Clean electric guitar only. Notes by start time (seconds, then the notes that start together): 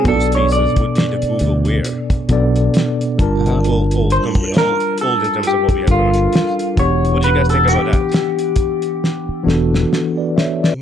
0.08 A4
0.35 C#5
0.52 D5
4.12 C5
4.58 A#4
5.01 A4
5.47 G4
5.91 F4
6.79 C#5
7.24 B4
7.50 A4
7.68 G4